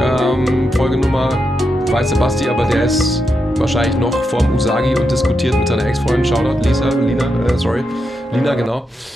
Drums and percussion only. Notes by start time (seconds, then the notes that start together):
0.18 closed hi-hat
0.47 cross-stick, closed hi-hat
0.74 kick, cross-stick, closed hi-hat
1.03 kick, closed hi-hat
1.31 closed hi-hat
1.59 closed hi-hat
1.87 closed hi-hat
2.15 kick, closed hi-hat
2.43 closed hi-hat
2.71 cross-stick, closed hi-hat
2.99 kick, cross-stick, closed hi-hat
3.28 kick, closed hi-hat
3.56 closed hi-hat
3.84 closed hi-hat
4.12 closed hi-hat
4.40 kick, closed hi-hat
4.67 closed hi-hat
4.96 cross-stick, closed hi-hat
5.23 kick, cross-stick, closed hi-hat
5.52 kick, closed hi-hat
5.80 closed hi-hat
6.08 closed hi-hat
6.35 closed hi-hat
6.64 kick, closed hi-hat
6.91 closed hi-hat
7.20 cross-stick, closed hi-hat
7.48 kick, cross-stick, closed hi-hat